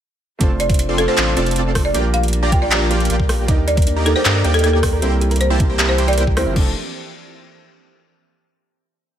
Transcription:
0.39 F1 C3 A3 C4 D4 F4 A4 C5 D5 A5, kick, closed hi-hat
0.60 D5, closed hi-hat
0.70 kick, closed hi-hat
0.74 closed hi-hat
0.79 closed hi-hat
0.89 C4 F4 A4 D5 C6
0.97 A3 C4 D4 F4 A4 C5, closed hi-hat
1.08 C4 F4 A4 C5 D5 A5
1.18 A1 C4 F4 A4 D5 C6, clap, closed hi-hat
1.35 F1 A3 C4 D4 F4 A4 C5 D5 A5, closed hi-hat
1.46 closed hi-hat
1.51 closed hi-hat
1.56 C4 F4 A4 D5 A5, closed hi-hat
1.75 kick, cross-stick, open hi-hat
1.85 D5
1.92 A#1 F3 G3 A#3 D4 F4 G4 D5 G5, closed hi-hat
1.96 A#4
2.14 F5, closed hi-hat
2.23 closed hi-hat
2.28 closed hi-hat
2.33 closed hi-hat
2.43 A#3 F4 G4 D5 A#5
2.51 G3 A#3 D4 F4 A#4 G5, kick, closed hi-hat
2.62 A#3 F4 G4 D5 G5
2.71 A#3 F4 G4 D5 A#5, clap, closed hi-hat
2.89 G3 A#3 D4 F4 G4 D5 G5, closed hi-hat
2.93 A#4
3.00 closed hi-hat
3.05 closed hi-hat
3.10 A#1 A#3 F4 G4 D5 G5, closed hi-hat
3.20 kick
3.29 cross-stick, open hi-hat
3.46 D#2 D#3 G3 A#3 D4 D#4 G4 D5 G5, kick, closed hi-hat
3.50 A#4
3.58 G4
3.68 D5, closed hi-hat
3.77 A#4, kick, closed hi-hat
3.82 closed hi-hat
3.87 D4, closed hi-hat
3.96 A#3 D#4 G4 D5 A#5
4.05 G3 A#3 D4 D#4 A4 A#4, closed hi-hat
4.16 A#3 D#4 G4 C5 D5 G5
4.25 G2 A#3 D#4 G4 D5 A#5, clap, closed hi-hat
4.35 A#4
4.43 D#2 G3 A#3 D4 D#4 G4 D5 G5, closed hi-hat
4.47 A#4
4.54 A4, closed hi-hat
4.59 closed hi-hat
4.64 A#3 D#4 G4 A4 D5 G5, closed hi-hat
4.73 G4 A4
4.83 kick, cross-stick, open hi-hat
4.93 A#4
5.00 C2 E3 G3 A#3 C4 E4 G4 C5 G5, closed hi-hat
5.04 A#4
5.21 G4, closed hi-hat
5.31 A#4, closed hi-hat
5.36 closed hi-hat
5.41 C5, closed hi-hat
5.50 A#3 E4 G4 C5 A5
5.59 G3 A#3 C4 E4 A#4, kick, closed hi-hat
5.70 A#3 E4 G4 C5 G5
5.79 A#3 E4 G4 C5 A5, clap, closed hi-hat
5.89 A#4 C5
5.98 A#3 E4 G4 C5 G5, closed hi-hat
6.08 G4 D5, closed hi-hat
6.13 closed hi-hat
6.18 A#3 E4 G4 A#4 C5 G5, closed hi-hat
6.27 G4, kick
6.36 D2 G3 A#3 C4 E4 A#4 C5, cross-stick, open hi-hat
6.47 G1 E5
6.53 F1 F3 A3 C4 D4 F4 A4 D5 A5, kick, crash
6.58 D4 A4

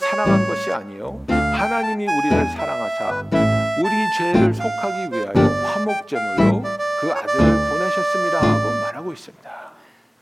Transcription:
0.02 C#5
0.25 A1 E3 G3 C#4 E4
1.03 C2
1.28 D2 D3 A3 C4 F4 F5
1.58 G5
1.83 A5
2.07 G#5
2.30 E2 B2 D3 G#3 B3 E4
2.58 E5
3.07 G1 B4
3.31 A1 E3 A3 C#4 E4 E5
3.84 A5
4.34 A1 D3 A3 C4 F4 G5
4.60 F5
5.12 C5
5.35 G1 D3 F3 A#3 D4 G4 D5
5.88 G5
6.15 F5
6.37 A1 E3 G3 C#4 E4 E5
6.64 D5
6.79 D5
7.15 C#5
7.27 D5
7.39 D2 D3 A3 D4 F4
8.41 A1 D3 A3 D4 F4

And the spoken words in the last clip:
사랑한 것이 아니요 하나님이 우리를 사랑하사 우리 죄를 속하기 위하여 화목 제물로 그 아들을 보내셨습니다 하고 말하고 있습니다.